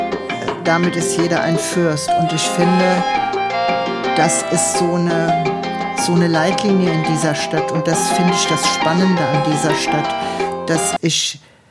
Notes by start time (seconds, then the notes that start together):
Already playing: F2 F3 G#3 C4 F4 G4
0.12 F3 G#3 C4 G4, high bongo, high conga, maracas
0.29 A#1 F4, high conga, low conga, high timbale, claves, maracas
0.47 muted steel-string acoustic guitar stroke, high bongo, high conga, low conga, maracas
0.65 C4, high bongo, high conga, high timbale
0.82 C2 A#3 C#4 F4 C5, high bongo, low bongo, high conga, high timbale, claves, maracas
1.00 A#3 C#4 F4 G4 C5, high conga, maracas
1.18 C3 G3 A#3 C4 E4 G4, high bongo, high timbale, maracas
1.36 G3 A#3 E4 G4, high bongo, high conga, high timbale, claves
1.53 G3 A#3 E4 G4, high bongo, high conga, maracas
1.72 F2 C4, high conga, maracas
1.89 muted steel-string acoustic guitar stroke
2.08 F4
2.25 F3 G#3 C4 G4 F5
2.43 F3 G#3 C4 G4 C5
2.61 F2 C3 F3 G#3 C4 G4 G#5, cowbell, high conga, low agogo, claves, maracas
2.79 F3 G#3 C4 G4, high conga, low agogo
2.96 F3 C4 G4 G#5, cowbell, high conga, low agogo, maracas
3.15 A#1 A#3 A#4 G5, high conga, low conga, low agogo, claves, maracas
3.33 A#3 G5, muted steel-string acoustic guitar stroke, cowbell, high conga, maracas
3.50 A#3 C5 F5, high conga, low agogo, maracas
3.68 C2 C#4 F4 C5, cowbell, high conga, low timbale, low agogo, claves, maracas
3.85 A#3 C#4 F4 G4 C5, high conga, maracas
4.03 C3 G3 A#3 C4 E4 G4 G5, cowbell, low agogo, maracas
4.21 G3 A#3 E4 G4 E5, high conga, low agogo, claves
4.39 G3 A#3 E4 G4, cowbell, high conga, maracas
4.57 F2, cowbell, high conga, low agogo, maracas
4.74 C5, muted steel-string acoustic guitar stroke, cowbell, high conga, low agogo, claves, maracas
4.92 high conga
5.09 F2 F3 G#3 C4 G4, cowbell, high conga, low timbale, low agogo, maracas
5.26 F3 G#3 C4 F4 G4, high conga, low agogo, maracas
5.45 C3 F3 G#3 C4 G4, cowbell, high conga, low agogo, claves, maracas
5.62 F3 G#3 C4 G4, high conga, low agogo, maracas
5.80 F3 G#3 C4 G4, cowbell, high conga, low agogo, maracas
5.98 A#1 A#4, high conga, low conga, low agogo, claves, maracas
6.16 muted steel-string acoustic guitar stroke, cowbell, high conga, maracas
6.34 C5, high conga, low agogo, maracas
6.51 C2 A#3 C#4 F4 C5, cowbell, high conga, low agogo, claves, maracas
6.69 A#3 C#4 F4 G4 C5, high conga, maracas
6.86 C3 G3 A#3 C4 E4 G4, cowbell, low agogo, maracas
7.04 G3 A#3 E4 G4, high conga, low agogo, claves, maracas
7.21 G3 A#3 E4 G4, cowbell, high conga, maracas
7.39 F2, cowbell, high conga, low agogo, maracas
7.57 C5, muted steel-string acoustic guitar stroke, cowbell, high conga, low agogo, claves, maracas
7.75 high conga, high timbale
7.91 F2 F3 G#3 C4 G4 G#5, cowbell, high conga, low timbale, low agogo, maracas
8.08 F3 G#3 C4 F4 G4, high conga, low timbale, low agogo, maracas
8.27 C3 F3 G#3 C4 F4 G4 C6, cowbell, high conga, low agogo, claves, maracas
8.44 F3 G#3 C4 G4, high conga, low agogo, maracas
8.62 F3 G#3 C4 F4 G4 C6, cowbell, high conga, low agogo, maracas
8.80 A#1 C#4 A#4 A#5, high conga, low conga, low agogo, claves, maracas
8.98 C#4 A#5, muted steel-string acoustic guitar stroke, cowbell, high conga, low conga, maracas
9.16 C4 C5 G#5, high conga, low agogo
9.32 C2 A#3 C#4 F4 C5, cowbell, high conga, low timbale, low agogo, claves, maracas
9.50 A#3 C#4 F4 G4 C5, high conga, maracas
9.68 C3 G3 A#3 C4 E4 G4 A#5, cowbell, low agogo, maracas
9.86 G3 A#3 E4 G4 G5, high conga, low agogo, claves
10.03 G3 E4, cowbell, high conga, maracas
10.22 F2, cowbell, high conga, low agogo, maracas
10.39 C5, muted steel-string acoustic guitar stroke, cowbell, high conga, low agogo, claves, maracas
10.58 high conga
10.74 F2 F3 G#3 C4 G4 F5, cowbell, high conga, low agogo, maracas
10.92 G#3 C4 F4 G4, high conga, low agogo, maracas